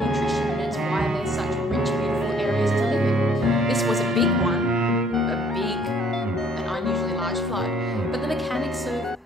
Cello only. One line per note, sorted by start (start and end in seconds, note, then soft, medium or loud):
0.03 0.68 D#2 medium
0.75 1.19 D#3 medium
1.24 1.67 D#2 medium
1.72 2.38 D#2 medium
2.45 2.89 G#2 loud
2.95 3.38 G#2 medium
3.43 4.08 A#2 medium
4.16 4.59 F2 medium
4.64 5.08 A#2 medium
5.13 5.78 D#2 medium
5.86 6.36 A#2 medium
6.34 6.78 D#2 medium
6.83 7.49 D#2 medium
7.56 8.06 A#2 medium
8.05 8.49 D#2 medium
8.54 9.15 D#2 medium